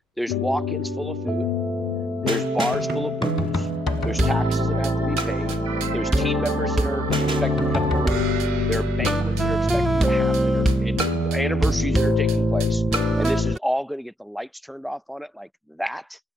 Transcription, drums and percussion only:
0, 0, Header, 1, 2, 480
1, 0, Start_track
1, 0, Key_signature, 1, "major"
1, 0, Tempo, 647249
1, 225, Time_signature, 6, 3, 24, 8
1, 10078, End_track
2, 0, Start_track
2, 0, Title_t, "Drums"
2, 1678, Note_on_c, 9, 38, 36
2, 1753, Note_off_c, 9, 38, 0
2, 1920, Note_on_c, 9, 38, 44
2, 1994, Note_off_c, 9, 38, 0
2, 2028, Note_on_c, 9, 48, 41
2, 2102, Note_off_c, 9, 48, 0
2, 2148, Note_on_c, 9, 48, 48
2, 2222, Note_off_c, 9, 48, 0
2, 2387, Note_on_c, 9, 47, 61
2, 2461, Note_off_c, 9, 47, 0
2, 2507, Note_on_c, 9, 45, 44
2, 2581, Note_off_c, 9, 45, 0
2, 2628, Note_on_c, 9, 45, 62
2, 2702, Note_off_c, 9, 45, 0
2, 2867, Note_on_c, 9, 43, 73
2, 2941, Note_off_c, 9, 43, 0
2, 2985, Note_on_c, 9, 43, 56
2, 3059, Note_off_c, 9, 43, 0
2, 3105, Note_on_c, 9, 42, 64
2, 3109, Note_on_c, 9, 36, 67
2, 3179, Note_off_c, 9, 42, 0
2, 3183, Note_off_c, 9, 36, 0
2, 3346, Note_on_c, 9, 42, 36
2, 3420, Note_off_c, 9, 42, 0
2, 3589, Note_on_c, 9, 42, 46
2, 3663, Note_off_c, 9, 42, 0
2, 3830, Note_on_c, 9, 42, 67
2, 3842, Note_on_c, 9, 37, 75
2, 3904, Note_off_c, 9, 42, 0
2, 3916, Note_off_c, 9, 37, 0
2, 4069, Note_on_c, 9, 42, 37
2, 4079, Note_on_c, 9, 37, 25
2, 4143, Note_off_c, 9, 42, 0
2, 4153, Note_off_c, 9, 37, 0
2, 4306, Note_on_c, 9, 42, 47
2, 4380, Note_off_c, 9, 42, 0
2, 4540, Note_on_c, 9, 42, 59
2, 4546, Note_on_c, 9, 36, 74
2, 4614, Note_off_c, 9, 42, 0
2, 4620, Note_off_c, 9, 36, 0
2, 4787, Note_on_c, 9, 42, 35
2, 4861, Note_off_c, 9, 42, 0
2, 5023, Note_on_c, 9, 42, 51
2, 5025, Note_on_c, 9, 36, 62
2, 5098, Note_off_c, 9, 42, 0
2, 5099, Note_off_c, 9, 36, 0
2, 5275, Note_on_c, 9, 38, 40
2, 5349, Note_off_c, 9, 38, 0
2, 5393, Note_on_c, 9, 38, 32
2, 5468, Note_off_c, 9, 38, 0
2, 5622, Note_on_c, 9, 47, 45
2, 5696, Note_off_c, 9, 47, 0
2, 5744, Note_on_c, 9, 45, 62
2, 5818, Note_off_c, 9, 45, 0
2, 5865, Note_on_c, 9, 43, 54
2, 5939, Note_off_c, 9, 43, 0
2, 5987, Note_on_c, 9, 36, 70
2, 5987, Note_on_c, 9, 49, 65
2, 6061, Note_off_c, 9, 36, 0
2, 6061, Note_off_c, 9, 49, 0
2, 6228, Note_on_c, 9, 42, 39
2, 6302, Note_off_c, 9, 42, 0
2, 6467, Note_on_c, 9, 42, 50
2, 6541, Note_off_c, 9, 42, 0
2, 6710, Note_on_c, 9, 42, 73
2, 6722, Note_on_c, 9, 37, 82
2, 6784, Note_off_c, 9, 42, 0
2, 6796, Note_off_c, 9, 37, 0
2, 6947, Note_on_c, 9, 42, 41
2, 7021, Note_off_c, 9, 42, 0
2, 7182, Note_on_c, 9, 42, 51
2, 7256, Note_off_c, 9, 42, 0
2, 7423, Note_on_c, 9, 42, 66
2, 7425, Note_on_c, 9, 36, 71
2, 7497, Note_off_c, 9, 42, 0
2, 7499, Note_off_c, 9, 36, 0
2, 7667, Note_on_c, 9, 42, 37
2, 7741, Note_off_c, 9, 42, 0
2, 7903, Note_on_c, 9, 42, 49
2, 7904, Note_on_c, 9, 36, 72
2, 7914, Note_on_c, 9, 37, 25
2, 7977, Note_off_c, 9, 42, 0
2, 7978, Note_off_c, 9, 36, 0
2, 7988, Note_off_c, 9, 37, 0
2, 8145, Note_on_c, 9, 42, 74
2, 8157, Note_on_c, 9, 37, 81
2, 8219, Note_off_c, 9, 42, 0
2, 8231, Note_off_c, 9, 37, 0
2, 8386, Note_on_c, 9, 42, 40
2, 8460, Note_off_c, 9, 42, 0
2, 8621, Note_on_c, 9, 36, 64
2, 8627, Note_on_c, 9, 42, 51
2, 8695, Note_off_c, 9, 36, 0
2, 8701, Note_off_c, 9, 42, 0
2, 8865, Note_on_c, 9, 36, 74
2, 8868, Note_on_c, 9, 42, 65
2, 8939, Note_off_c, 9, 36, 0
2, 8942, Note_off_c, 9, 42, 0
2, 9110, Note_on_c, 9, 42, 40
2, 9184, Note_off_c, 9, 42, 0
2, 9346, Note_on_c, 9, 42, 51
2, 9420, Note_off_c, 9, 42, 0
2, 9584, Note_on_c, 9, 42, 81
2, 9596, Note_on_c, 9, 37, 85
2, 9658, Note_off_c, 9, 42, 0
2, 9670, Note_off_c, 9, 37, 0
2, 9825, Note_on_c, 9, 42, 41
2, 9835, Note_on_c, 9, 37, 30
2, 9899, Note_off_c, 9, 42, 0
2, 9910, Note_off_c, 9, 37, 0
2, 10078, End_track
0, 0, End_of_file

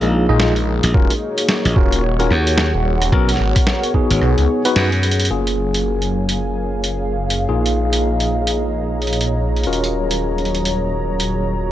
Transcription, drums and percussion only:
0, 0, Header, 1, 2, 480
1, 0, Start_track
1, 0, Key_signature, -6, "minor"
1, 0, Tempo, 545455
1, 832, Time_signature, 4, 2, 24, 8
1, 10305, End_track
2, 0, Start_track
2, 0, Title_t, "Drums"
2, 11, Note_on_c, 9, 42, 33
2, 99, Note_off_c, 9, 42, 0
2, 349, Note_on_c, 9, 38, 117
2, 437, Note_off_c, 9, 38, 0
2, 494, Note_on_c, 9, 42, 34
2, 582, Note_off_c, 9, 42, 0
2, 732, Note_on_c, 9, 42, 61
2, 820, Note_off_c, 9, 42, 0
2, 831, Note_on_c, 9, 36, 106
2, 919, Note_off_c, 9, 36, 0
2, 971, Note_on_c, 9, 42, 54
2, 1059, Note_off_c, 9, 42, 0
2, 1212, Note_on_c, 9, 42, 65
2, 1300, Note_off_c, 9, 42, 0
2, 1308, Note_on_c, 9, 38, 114
2, 1396, Note_off_c, 9, 38, 0
2, 1454, Note_on_c, 9, 42, 46
2, 1542, Note_off_c, 9, 42, 0
2, 1550, Note_on_c, 9, 36, 96
2, 1638, Note_off_c, 9, 36, 0
2, 1693, Note_on_c, 9, 42, 64
2, 1781, Note_off_c, 9, 42, 0
2, 1933, Note_on_c, 9, 42, 36
2, 2021, Note_off_c, 9, 42, 0
2, 2029, Note_on_c, 9, 37, 40
2, 2117, Note_off_c, 9, 37, 0
2, 2173, Note_on_c, 9, 42, 62
2, 2261, Note_off_c, 9, 42, 0
2, 2267, Note_on_c, 9, 38, 114
2, 2355, Note_off_c, 9, 38, 0
2, 2654, Note_on_c, 9, 37, 41
2, 2654, Note_on_c, 9, 42, 65
2, 2742, Note_off_c, 9, 37, 0
2, 2742, Note_off_c, 9, 42, 0
2, 2750, Note_on_c, 9, 36, 113
2, 2838, Note_off_c, 9, 36, 0
2, 2893, Note_on_c, 9, 42, 56
2, 2940, Note_on_c, 9, 38, 39
2, 2981, Note_off_c, 9, 42, 0
2, 3028, Note_off_c, 9, 38, 0
2, 3131, Note_on_c, 9, 37, 39
2, 3131, Note_on_c, 9, 42, 71
2, 3134, Note_on_c, 9, 36, 101
2, 3219, Note_off_c, 9, 37, 0
2, 3219, Note_off_c, 9, 42, 0
2, 3222, Note_off_c, 9, 36, 0
2, 3227, Note_on_c, 9, 38, 115
2, 3315, Note_off_c, 9, 38, 0
2, 3374, Note_on_c, 9, 42, 51
2, 3462, Note_off_c, 9, 42, 0
2, 3469, Note_on_c, 9, 36, 58
2, 3557, Note_off_c, 9, 36, 0
2, 3613, Note_on_c, 9, 42, 65
2, 3701, Note_off_c, 9, 42, 0
2, 3709, Note_on_c, 9, 37, 40
2, 3797, Note_off_c, 9, 37, 0
2, 3853, Note_on_c, 9, 42, 37
2, 3941, Note_off_c, 9, 42, 0
2, 4093, Note_on_c, 9, 42, 64
2, 4181, Note_off_c, 9, 42, 0
2, 4188, Note_on_c, 9, 38, 113
2, 4276, Note_off_c, 9, 38, 0
2, 4332, Note_on_c, 9, 42, 37
2, 4420, Note_off_c, 9, 42, 0
2, 4427, Note_on_c, 9, 42, 56
2, 4501, Note_off_c, 9, 42, 0
2, 4501, Note_on_c, 9, 42, 66
2, 4572, Note_off_c, 9, 42, 0
2, 4572, Note_on_c, 9, 42, 73
2, 4620, Note_off_c, 9, 42, 0
2, 4620, Note_on_c, 9, 42, 80
2, 4708, Note_off_c, 9, 42, 0
2, 4814, Note_on_c, 9, 42, 53
2, 4902, Note_off_c, 9, 42, 0
2, 5055, Note_on_c, 9, 42, 68
2, 5143, Note_off_c, 9, 42, 0
2, 5296, Note_on_c, 9, 42, 45
2, 5384, Note_off_c, 9, 42, 0
2, 5534, Note_on_c, 9, 42, 65
2, 5622, Note_off_c, 9, 42, 0
2, 6017, Note_on_c, 9, 42, 65
2, 6105, Note_off_c, 9, 42, 0
2, 6426, Note_on_c, 9, 42, 65
2, 6514, Note_off_c, 9, 42, 0
2, 6738, Note_on_c, 9, 42, 56
2, 6826, Note_off_c, 9, 42, 0
2, 6976, Note_on_c, 9, 42, 67
2, 7064, Note_off_c, 9, 42, 0
2, 7217, Note_on_c, 9, 42, 48
2, 7305, Note_off_c, 9, 42, 0
2, 7454, Note_on_c, 9, 42, 61
2, 7542, Note_off_c, 9, 42, 0
2, 7935, Note_on_c, 9, 42, 30
2, 7983, Note_off_c, 9, 42, 0
2, 7983, Note_on_c, 9, 42, 36
2, 8032, Note_off_c, 9, 42, 0
2, 8032, Note_on_c, 9, 42, 46
2, 8102, Note_off_c, 9, 42, 0
2, 8102, Note_on_c, 9, 42, 55
2, 8190, Note_off_c, 9, 42, 0
2, 8417, Note_on_c, 9, 42, 27
2, 8479, Note_off_c, 9, 42, 0
2, 8479, Note_on_c, 9, 42, 37
2, 8560, Note_off_c, 9, 42, 0
2, 8560, Note_on_c, 9, 42, 51
2, 8648, Note_off_c, 9, 42, 0
2, 8657, Note_on_c, 9, 42, 55
2, 8745, Note_off_c, 9, 42, 0
2, 8895, Note_on_c, 9, 42, 63
2, 8983, Note_off_c, 9, 42, 0
2, 9136, Note_on_c, 9, 42, 20
2, 9198, Note_off_c, 9, 42, 0
2, 9198, Note_on_c, 9, 42, 30
2, 9280, Note_off_c, 9, 42, 0
2, 9280, Note_on_c, 9, 42, 39
2, 9368, Note_off_c, 9, 42, 0
2, 9375, Note_on_c, 9, 42, 61
2, 9463, Note_off_c, 9, 42, 0
2, 9854, Note_on_c, 9, 42, 61
2, 9942, Note_off_c, 9, 42, 0
2, 10305, End_track
0, 0, End_of_file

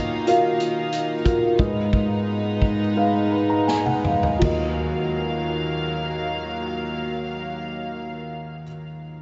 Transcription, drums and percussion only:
0, 0, Header, 1, 2, 480
1, 0, Start_track
1, 0, Key_signature, -6, "minor"
1, 0, Tempo, 657895
1, 1158, Time_signature, 4, 2, 24, 8
1, 1158, Tempo, 697674
1, 2598, Tempo, 750000
1, 6143, End_track
2, 0, Start_track
2, 0, Title_t, "Drums"
2, 197, Note_on_c, 9, 42, 65
2, 270, Note_off_c, 9, 42, 0
2, 437, Note_on_c, 9, 42, 62
2, 510, Note_off_c, 9, 42, 0
2, 675, Note_on_c, 9, 42, 75
2, 748, Note_off_c, 9, 42, 0
2, 915, Note_on_c, 9, 42, 50
2, 916, Note_on_c, 9, 36, 66
2, 988, Note_off_c, 9, 42, 0
2, 989, Note_off_c, 9, 36, 0
2, 1160, Note_on_c, 9, 36, 92
2, 1229, Note_off_c, 9, 36, 0
2, 1394, Note_on_c, 9, 36, 72
2, 1462, Note_off_c, 9, 36, 0
2, 1866, Note_on_c, 9, 36, 61
2, 1935, Note_off_c, 9, 36, 0
2, 2598, Note_on_c, 9, 38, 43
2, 2662, Note_off_c, 9, 38, 0
2, 2715, Note_on_c, 9, 48, 49
2, 2779, Note_off_c, 9, 48, 0
2, 2831, Note_on_c, 9, 45, 59
2, 2895, Note_off_c, 9, 45, 0
2, 2950, Note_on_c, 9, 43, 65
2, 3014, Note_off_c, 9, 43, 0
2, 3068, Note_on_c, 9, 43, 73
2, 3068, Note_on_c, 9, 49, 57
2, 3070, Note_on_c, 9, 36, 71
2, 3132, Note_off_c, 9, 43, 0
2, 3132, Note_off_c, 9, 49, 0
2, 3134, Note_off_c, 9, 36, 0
2, 6143, End_track
0, 0, End_of_file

